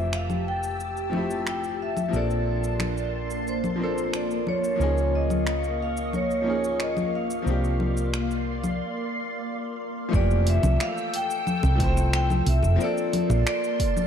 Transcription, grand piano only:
0, 0, Header, 1, 2, 480
1, 0, Start_track
1, 0, Key_signature, -1, "major"
1, 0, Tempo, 666667
1, 1536, Time_signature, 4, 2, 24, 8
1, 10125, End_track
2, 0, Start_track
2, 0, Title_t, "Grand piano"
2, 0, Program_c, 0, 0
2, 0, Control_c, 0, 64, 127
2, 0, Note_on_c, 0, 52, 75
2, 0, Note_on_c, 0, 53, 78
2, 0, Note_on_c, 0, 57, 75
2, 0, Note_on_c, 0, 60, 72
2, 0, Note_on_c, 0, 67, 87
2, 772, Note_off_c, 0, 53, 0
2, 779, Note_off_c, 0, 57, 0
2, 787, Note_off_c, 0, 60, 0
2, 790, Note_on_c, 0, 53, 76
2, 793, Note_off_c, 0, 52, 0
2, 800, Note_off_c, 0, 67, 0
2, 804, Note_on_c, 0, 57, 72
2, 819, Note_on_c, 0, 60, 72
2, 832, Note_on_c, 0, 64, 71
2, 846, Note_on_c, 0, 67, 88
2, 1491, Note_off_c, 0, 53, 0
2, 1501, Note_off_c, 0, 57, 0
2, 1502, Note_on_c, 0, 53, 83
2, 1508, Note_off_c, 0, 60, 0
2, 1515, Note_off_c, 0, 64, 0
2, 1516, Note_on_c, 0, 58, 75
2, 1522, Note_off_c, 0, 67, 0
2, 1531, Note_on_c, 0, 60, 75
2, 1544, Control_c, 0, 64, 0
2, 1545, Note_on_c, 0, 62, 78
2, 1559, Note_on_c, 0, 69, 96
2, 1673, Control_c, 0, 64, 127
2, 2690, Note_off_c, 0, 53, 0
2, 2697, Note_off_c, 0, 58, 0
2, 2705, Note_off_c, 0, 60, 0
2, 2705, Note_on_c, 0, 53, 82
2, 2712, Note_off_c, 0, 62, 0
2, 2717, Note_on_c, 0, 58, 70
2, 2719, Note_off_c, 0, 69, 0
2, 2732, Note_on_c, 0, 60, 68
2, 2746, Note_on_c, 0, 62, 70
2, 2761, Note_on_c, 0, 69, 87
2, 3412, Note_off_c, 0, 53, 0
2, 3418, Note_off_c, 0, 58, 0
2, 3424, Note_on_c, 0, 53, 85
2, 3425, Note_off_c, 0, 60, 0
2, 3432, Note_off_c, 0, 62, 0
2, 3437, Note_on_c, 0, 58, 78
2, 3440, Note_off_c, 0, 69, 0
2, 3451, Note_on_c, 0, 61, 80
2, 3463, Control_c, 0, 64, 0
2, 3468, Note_on_c, 0, 63, 83
2, 3480, Note_on_c, 0, 68, 97
2, 3604, Control_c, 0, 64, 127
2, 4611, Note_off_c, 0, 53, 0
2, 4618, Note_off_c, 0, 58, 0
2, 4621, Note_on_c, 0, 53, 75
2, 4625, Note_off_c, 0, 61, 0
2, 4633, Note_off_c, 0, 63, 0
2, 4634, Note_on_c, 0, 58, 75
2, 4639, Note_off_c, 0, 68, 0
2, 4649, Note_on_c, 0, 61, 68
2, 4663, Note_on_c, 0, 63, 71
2, 4678, Note_on_c, 0, 68, 91
2, 5330, Note_off_c, 0, 53, 0
2, 5336, Note_off_c, 0, 58, 0
2, 5344, Note_off_c, 0, 61, 0
2, 5345, Note_on_c, 0, 53, 85
2, 5351, Note_off_c, 0, 63, 0
2, 5358, Note_off_c, 0, 68, 0
2, 5359, Note_on_c, 0, 58, 78
2, 5373, Note_on_c, 0, 60, 78
2, 5384, Control_c, 0, 64, 0
2, 5388, Note_on_c, 0, 62, 76
2, 5401, Note_on_c, 0, 67, 96
2, 5516, Control_c, 0, 64, 127
2, 6320, Note_off_c, 0, 53, 0
2, 6327, Note_off_c, 0, 58, 0
2, 6334, Note_off_c, 0, 60, 0
2, 6341, Note_off_c, 0, 62, 0
2, 6348, Note_off_c, 0, 67, 0
2, 7262, Note_on_c, 0, 53, 93
2, 7278, Note_on_c, 0, 57, 85
2, 7291, Note_on_c, 0, 60, 87
2, 7306, Control_c, 0, 64, 0
2, 7307, Note_on_c, 0, 52, 86
2, 7320, Note_on_c, 0, 67, 105
2, 7445, Control_c, 0, 64, 127
2, 8450, Note_off_c, 0, 53, 0
2, 8458, Note_off_c, 0, 57, 0
2, 8464, Note_off_c, 0, 60, 0
2, 8464, Note_on_c, 0, 53, 83
2, 8473, Note_off_c, 0, 52, 0
2, 8479, Note_off_c, 0, 67, 0
2, 8480, Note_on_c, 0, 57, 79
2, 8494, Note_on_c, 0, 60, 77
2, 8509, Note_on_c, 0, 64, 76
2, 8523, Note_on_c, 0, 72, 98
2, 9171, Note_off_c, 0, 53, 0
2, 9179, Note_off_c, 0, 57, 0
2, 9186, Note_off_c, 0, 60, 0
2, 9187, Note_on_c, 0, 53, 98
2, 9193, Note_off_c, 0, 64, 0
2, 9201, Note_off_c, 0, 72, 0
2, 9201, Note_on_c, 0, 58, 88
2, 9217, Note_on_c, 0, 60, 82
2, 9226, Control_c, 0, 64, 0
2, 9228, Note_on_c, 0, 62, 88
2, 9244, Note_on_c, 0, 69, 110
2, 9349, Control_c, 0, 64, 127
2, 10125, Note_off_c, 0, 53, 0
2, 10125, Note_off_c, 0, 58, 0
2, 10125, Note_off_c, 0, 60, 0
2, 10125, Note_off_c, 0, 62, 0
2, 10125, Note_off_c, 0, 69, 0
2, 10125, End_track
0, 0, End_of_file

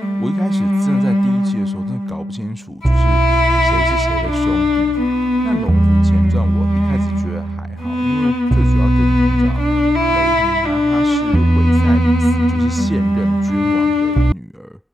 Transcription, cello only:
0, 0, Header, 1, 2, 480
1, 0, Start_track
1, 0, Key_signature, 1, "minor"
1, 0, Tempo, 706714
1, 14, Time_signature, 4, 2, 24, 8
1, 9727, End_track
2, 0, Start_track
2, 0, Title_t, "Cello"
2, 0, Program_c, 0, 42
2, 12, Note_on_c, 0, 55, 57
2, 1456, Note_off_c, 0, 55, 0
2, 1942, Note_on_c, 0, 64, 85
2, 2874, Note_off_c, 0, 64, 0
2, 2910, Note_on_c, 0, 62, 73
2, 3358, Note_off_c, 0, 62, 0
2, 3396, Note_on_c, 0, 59, 66
2, 3753, Note_on_c, 0, 57, 62
2, 3763, Note_off_c, 0, 59, 0
2, 3866, Note_off_c, 0, 57, 0
2, 3872, Note_on_c, 0, 55, 68
2, 4234, Note_on_c, 0, 54, 59
2, 4245, Note_off_c, 0, 55, 0
2, 4347, Note_off_c, 0, 54, 0
2, 4356, Note_on_c, 0, 55, 62
2, 5041, Note_off_c, 0, 55, 0
2, 5311, Note_on_c, 0, 59, 65
2, 5758, Note_off_c, 0, 59, 0
2, 5794, Note_on_c, 0, 59, 72
2, 6479, Note_off_c, 0, 59, 0
2, 6518, Note_on_c, 0, 62, 68
2, 6760, Note_on_c, 0, 64, 77
2, 6770, Note_off_c, 0, 62, 0
2, 7237, Note_on_c, 0, 62, 70
2, 7247, Note_off_c, 0, 64, 0
2, 7709, Note_on_c, 0, 59, 77
2, 7719, Note_off_c, 0, 62, 0
2, 8675, Note_on_c, 0, 55, 70
2, 8685, Note_off_c, 0, 59, 0
2, 9157, Note_on_c, 0, 62, 75
2, 9167, Note_off_c, 0, 55, 0
2, 9625, Note_off_c, 0, 62, 0
2, 9632, Note_on_c, 0, 62, 77
2, 9727, Note_off_c, 0, 62, 0
2, 9727, End_track
0, 0, End_of_file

